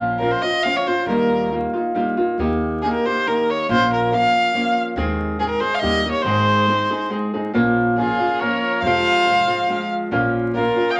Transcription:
Already playing: upright bass A#1, nylon-string guitar A#2 F3 C4 C#4 F4
0.19 nylon-string guitar F3 C4 C#4 F4, violin A#4
0.31 violin C5
0.42 nylon-string guitar C4 C#4 F4, violin D#5
0.63 nylon-string guitar F3 C4 C#4 F4, violin F5
0.76 violin C#5
0.87 nylon-string guitar C4 C#4 F4, violin C5
1.06 upright bass D#2, nylon-string guitar D#3 G3 A#3 D#4 F4, violin A#4
1.51 nylon-string guitar G3 A#3 D#4 F4
1.73 nylon-string guitar A#3 D#4 F4
1.94 nylon-string guitar G3 A#3 D#4 F4
2.17 nylon-string guitar A#3 D#4 F4
2.38 upright bass D#2, nylon-string guitar D#3 A#3 D#4 G4
2.82 nylon-string guitar D#3 A#3 D#4 G4, violin G#4
2.93 violin A#4
3.06 nylon-string guitar A#3 D#4 G4, violin C5
3.26 nylon-string guitar D#3 A#3 D#4 G4, violin A#4
3.50 violin C#5
3.68 upright bass A#1, nylon-string guitar A#2 F3 A#3 C#4 F4, violin C5
3.93 violin A#4
4.12 nylon-string guitar F3 A#3 C#4 F4, violin F5
4.54 nylon-string guitar F3 A#3 C#4 F4
4.96 upright bass D#2, nylon-string guitar D#3 G#3 C4 G#4
5.39 nylon-string guitar D#3 G#3 C4 G#4, violin G#4
5.49 violin A#4
5.60 nylon-string guitar G#3 C4 G#4, violin C5
5.74 violin F5
5.79 upright bass D#2, nylon-string guitar G3 A#3 D#4, violin D#5
5.83 nylon-string guitar G4
6.03 nylon-string guitar A#3 D#4 G4
6.11 violin C#5
6.22 upright bass G#1, nylon-string guitar G#2 D#3 G#3 C4, violin C5
6.26 nylon-string guitar D#4 G#4
6.69 nylon-string guitar G#3 C4 D#4 G#4
6.90 nylon-string guitar G#3 C4 D#4 G#4
7.10 nylon-string guitar G#3 C4 D#4 G#4
7.34 nylon-string guitar G#3 C4 D#4 G#4
7.53 upright bass A#1, nylon-string guitar A#2 F3 A#3 C#4 F4
7.98 nylon-string guitar F3 A#3 C#4 F4, trumpet F4, violin G#4
8.20 nylon-string guitar A#3 C#4 F4
8.40 nylon-string guitar F3 A#3 C#4 F4, trumpet A#4, violin C#5
8.82 upright bass F1, nylon-string guitar F2 C3 F3 G#3 C4 F4, trumpet C5, violin F5
9.28 nylon-string guitar F3 G#3 C4 F4
9.47 nylon-string guitar F3 G#3 C4 F4
9.69 nylon-string guitar F3 G#3 C4 F4
10.11 upright bass A#1, nylon-string guitar A#2 F3 A#3 C#4 F4
10.55 nylon-string guitar F3 A#3 C#4 F4, trumpet F4, violin A#4
10.76 nylon-string guitar A#3 C#4 F4
10.91 trumpet D#5, violin G5
10.95 violin F5

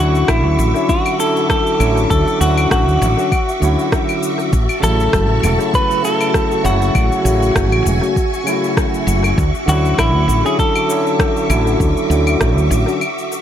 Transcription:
Already playing: fretless electric bass D2, tine electric piano D3 F#3, string machine F#4 E5 C#6 D6
0.00 tine electric piano C#4 E4, clean electric guitar F#4
0.15 cabasa
0.28 fretless electric bass A1, clean electric guitar E4, kick, cross-stick, cabasa, claves
0.45 fretless electric bass D2
0.59 fretless electric bass A1, cabasa
0.74 tine electric piano D3 F#3 C#4 E4, cabasa
0.89 clean electric guitar F#4, kick, cabasa
1.06 cabasa, claves
1.19 tine electric piano D3 F#3 C#4 E4, clean electric guitar A4, cabasa
1.37 cabasa
1.50 clean electric guitar A4, kick, cross-stick, cabasa
1.67 cabasa
1.79 fretless electric bass A1, tine electric piano D3 F#3 C#4 E4, cabasa, claves
1.97 cabasa
2.10 fretless electric bass D2, clean electric guitar A4, kick, cabasa
2.27 cabasa
2.39 fretless electric bass D2, tine electric piano D3 F#3 C#4, clean electric guitar F#4, cabasa
2.43 tine electric piano E4
2.58 cabasa, claves
2.71 fretless electric bass A1, clean electric guitar F#4, kick, cross-stick, cabasa
2.88 fretless electric bass D2, cabasa
3.02 fretless electric bass A1, cabasa
3.17 tine electric piano D3 F#3 C#4 F#4, cabasa
3.32 kick, cabasa, claves
3.49 cabasa
3.60 fretless electric bass D2, tine electric piano D3 F#3 C#4, cabasa
3.64 tine electric piano E4
3.79 cabasa
3.92 kick, cross-stick, cabasa
4.09 cabasa, claves
4.23 cabasa
4.39 cabasa
4.53 fretless electric bass A1, string machine A5 C#6, kick, cabasa
4.69 cabasa, claves
4.80 fretless electric bass A1, tine electric piano C#3 F#3 A3, clean electric guitar A4, cabasa
4.85 tine electric piano E4
5.00 cabasa
5.13 fretless electric bass F#1, kick, cross-stick, cabasa
5.30 fretless electric bass A1
5.43 fretless electric bass E1, cabasa, claves
5.58 tine electric piano C#3 F#3 A3 E4, cabasa
5.74 clean electric guitar B4, kick, cabasa
5.91 cabasa
6.03 tine electric piano C#3 F#3 A3 E4, clean electric guitar A4, cabasa
6.21 cabasa, claves
6.34 kick, cross-stick, cabasa
6.51 cabasa
6.63 fretless electric bass F#1, tine electric piano C#3 F#3 A3 E4, clean electric guitar F#4, cabasa
6.82 cabasa
6.95 fretless electric bass A1, string machine G#5, kick, cabasa, claves
7.12 cabasa
7.23 fretless electric bass A1, tine electric piano C#3 F#3 A3, cabasa
7.27 tine electric piano E4
7.42 cabasa
7.56 fretless electric bass F#1, kick, cross-stick, cabasa
7.72 fretless electric bass A1, claves
7.86 fretless electric bass E1, cabasa
8.01 tine electric piano C#3 F#3 A3 F#4, cabasa
8.16 kick, cabasa
8.34 cabasa
8.44 tine electric piano C#3 F#3 A3, cabasa, claves
8.49 tine electric piano E4
8.64 cabasa
8.77 kick, cross-stick, cabasa
8.94 cabasa
9.07 fretless electric bass F#1, cabasa
9.24 cabasa, claves
9.37 fretless electric bass D2, string machine E5 D6, kick, cabasa
9.55 cabasa
9.66 fretless electric bass D2, tine electric piano D3 F#3 C#4, clean electric guitar F#4, cabasa
9.70 tine electric piano E4
9.85 cabasa
9.98 fretless electric bass A1, clean electric guitar E4, kick, cross-stick, cabasa, claves
10.14 fretless electric bass D2
10.28 fretless electric bass A1, cabasa
10.44 tine electric piano D3 F#3 C#4 E4, clean electric guitar G#4, cabasa
10.59 clean electric guitar A4, kick, cabasa
10.76 cabasa, claves
10.88 tine electric piano D3 F#3 C#4 E4, cabasa
11.07 cabasa
11.19 kick, cross-stick, cabasa
11.37 cabasa
11.48 fretless electric bass A1, tine electric piano D3 F#3 C#4 E4, cabasa, claves
11.67 cabasa
11.80 fretless electric bass D2, kick, cabasa
11.97 cabasa
12.08 fretless electric bass D2, tine electric piano D3 F#3 C#4, cabasa
12.12 tine electric piano E4
12.27 cabasa, claves
12.41 fretless electric bass A1, kick, cross-stick, cabasa
12.57 fretless electric bass D2, cabasa
12.71 fretless electric bass A1, cabasa
12.86 tine electric piano D3 F#3 C#4 F#4, cabasa
13.01 cabasa, claves
13.18 cabasa
13.32 cabasa

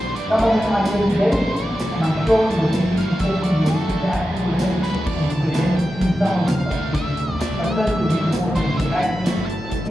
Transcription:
Already playing: picked electric bass B1, overdriven electric guitar G2 D3 G3 B3 D4 G4, lead electric guitar C5
0.14 overdriven electric guitar G2 D3 G3 B3 D4 G4, lead electric guitar D5, closed hi-hat
0.28 picked electric bass G2
0.37 overdriven electric guitar G2 D3 G3 B3 D4 G4, lead electric guitar B4, kick, closed hi-hat
0.61 picked electric bass D2, overdriven electric guitar G2 D3 G3 B3 D4 G4, closed hi-hat
0.85 overdriven electric guitar G2 D3 G3 B3 D4 G4, snare, closed hi-hat, tambourine
0.98 picked electric bass E1
1.08 overdriven electric guitar G2 D3 G3 B3 D4 G4, closed hi-hat
1.32 picked electric bass A1, overdriven electric guitar A2 E3 A3 C4 E4 A4, lead electric guitar C5, kick, closed hi-hat
1.56 overdriven electric guitar A2 E3 A3 C4 E4 A4, lead electric guitar D5, closed hi-hat
1.79 picked electric bass C2, overdriven electric guitar A2 E3 A3 C4 E4 A4, snare, closed hi-hat, tambourine
2.01 overdriven electric guitar A2 E3 A3 C4 E4, lead electric guitar E5, closed hi-hat
2.06 overdriven electric guitar A4
2.15 picked electric bass A2
2.25 overdriven electric guitar A2 E3 A3 C4 E4, lead electric guitar G5, kick, closed hi-hat
2.29 overdriven electric guitar A4
2.49 picked electric bass E2, overdriven electric guitar A2 E3 A3 C4 E4 A4, lead electric guitar A5, closed hi-hat
2.73 overdriven electric guitar A2 E3 A3 C4 E4 A4, snare, closed hi-hat, tambourine
2.84 picked electric bass G1
2.97 overdriven electric guitar A2 E3 A3 C4 E4 A4, lead electric guitar F5, closed hi-hat
3.19 picked electric bass D2, overdriven electric guitar D3 A3 D4 F#4, lead electric guitar E5, kick, closed hi-hat
3.43 overdriven electric guitar D3 A3 D4 F#4, lead electric guitar D5, closed hi-hat
3.65 picked electric bass F#2, overdriven electric guitar D3 A3 D4 F#4, lead electric guitar A4, snare, closed hi-hat, tambourine
3.89 overdriven electric guitar D3 A3 D4 F#4, kick, closed hi-hat
4.00 picked electric bass D3
4.12 overdriven electric guitar E2 B2 E3 G#3 B3 G#4, picked electric bass E2, electric slide guitar E5, kick, closed hi-hat
4.32 picked electric bass B1, overdriven electric guitar E2 B2 E3, electric slide guitar D5
4.37 overdriven electric guitar G#3 B3 G#4, closed hi-hat
4.47 electric slide guitar E4
4.58 overdriven electric guitar E2 B2 E3 G#3 B3 G#4, snare, closed hi-hat, tambourine
4.63 electric slide guitar E4
4.71 picked electric bass D2
4.81 overdriven electric guitar E2 B2 E3 G#3 B3 G#4, lead electric guitar B4, snare
4.95 floor tom
5.05 overdriven electric guitar E2 B2 E3, picked electric bass E2, lead electric guitar D5, kick, crash
5.28 overdriven electric guitar E2 B2, lead electric guitar A5, closed hi-hat
5.52 overdriven electric guitar E2 B2 E3, snare, closed hi-hat, tambourine
5.64 picked electric bass D2
5.77 overdriven electric guitar E2 B2, lead electric guitar G5, closed hi-hat
6.00 overdriven electric guitar E2 B2, kick, closed hi-hat
6.12 picked electric bass E2
6.24 overdriven electric guitar E2 B2 E3, picked electric bass A2, closed hi-hat
6.46 overdriven electric guitar E2 B2, picked electric bass E2, lead electric guitar F5, snare, closed hi-hat, tambourine
6.69 picked electric bass D2, overdriven electric guitar D3 A3 D4, kick, closed hi-hat
6.92 overdriven electric guitar D3 A3 D4, lead electric guitar E5, kick, closed hi-hat
7.17 overdriven electric guitar D3 A3, closed hi-hat
7.39 overdriven electric guitar D3 A3 D4, lead electric guitar D5, snare, closed hi-hat, tambourine
7.53 picked electric bass C2
7.63 overdriven electric guitar D3 A3, lead electric guitar E5, closed hi-hat
7.87 overdriven electric guitar D3 A3, kick, closed hi-hat
8.00 picked electric bass D2
8.09 picked electric bass G2, overdriven electric guitar D3 A3 D4, closed hi-hat
8.32 picked electric bass B1, overdriven electric guitar D3 A3, snare, closed hi-hat, tambourine
8.55 picked electric bass A1, overdriven electric guitar A2 E3 A3, lead electric guitar C5, kick, closed hi-hat
8.77 overdriven electric guitar A2 E3 A3, tonewheel organ C4 A4 E5, lead electric guitar E5, kick, closed hi-hat
8.99 overdriven electric guitar A2 E3, lead electric guitar B5, closed hi-hat
9.24 overdriven electric guitar A2 E3 A3, snare, closed hi-hat, tambourine
9.37 picked electric bass G1
9.46 overdriven electric guitar A2 E3, lead electric guitar A5, closed hi-hat
9.69 overdriven electric guitar A2 E3, kick, closed hi-hat
9.84 picked electric bass A1, snare

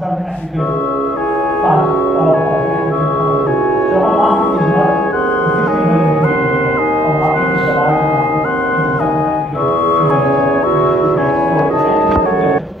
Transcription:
0.58 bassoon C#2, french horn C#4, clarinet G#4, oboe E5, flute C#6
1.17 french horn E4, oboe C#5, flute G#5
1.75 french horn C#4, clarinet F#4, oboe E5, flute C#6
2.33 clarinet E4, french horn E4, oboe C#5, flute G#5
2.90 french horn C#4, clarinet G#4, oboe E5, flute C#6
3.46 french horn E4, clarinet F#4, oboe C#5, flute G#5
4.01 french horn C#4, clarinet E4, oboe E5, flute C#6
4.57 french horn E4, clarinet G#4, oboe C#5, flute G#5
5.12 bassoon D#2, french horn C4, clarinet G#4, oboe F#5, flute C6
5.67 french horn D#4, clarinet C#5, oboe D#5, flute G#5
6.24 french horn C4, clarinet C5, oboe F#5, flute C6
6.78 french horn D#4, oboe D#5, flute G#5
7.35 french horn C4, oboe F#5, flute C6
7.90 french horn D#4, oboe D#5, flute G#5
8.45 french horn C4, oboe F#5, flute C6
9.00 french horn D#4, oboe D#5, flute G#5
9.55 bassoon E2, french horn E4, clarinet G#4, oboe E5, flute C#6
10.10 french horn C#4, oboe C#5, flute G#5
10.63 french horn E4, clarinet F#4, oboe E5, flute C#6
11.17 french horn C#4, clarinet E4, oboe C#5, flute G#5
11.70 bassoon F#2, french horn D#4, clarinet G#4, oboe D#5, flute A5
12.26 french horn C#4, clarinet A4, oboe C#5, flute F#5

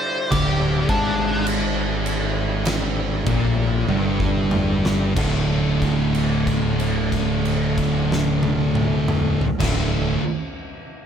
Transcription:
Already playing: tonewheel organ D3 G3 E4, lead electric guitar C5
0.31 fingered electric bass D1, distorted electric guitar D2, lead electric guitar G4, kick, crash
0.89 fingered electric bass G#1, distorted electric guitar G#2, lead electric guitar D4, kick, crash
1.47 crash
2.06 crash
2.65 snare, crash
3.26 fingered electric bass A#1, distorted electric guitar A#2, kick, crash
3.88 fingered electric bass G1, distorted electric guitar G2, high tom
4.20 kick
4.51 mid tom
4.85 snare
5.15 fingered electric bass D1, distorted electric guitar D2 A2 D3 A3, tonewheel organ D3 A3, kick, crash
5.19 distorted electric guitar F4
5.82 kick, crash
6.15 crash
6.47 kick, crash
6.80 crash
7.12 kick, crash
7.45 crash
7.78 kick, crash
8.12 snare
8.43 high tom
8.75 mid tom
9.08 mid tom
9.41 floor tom
9.59 fingered electric bass D1, distorted electric guitar D2 A2 D3 A3, tonewheel organ D3 A3 E5, kick, snare, crash
9.63 distorted electric guitar F4

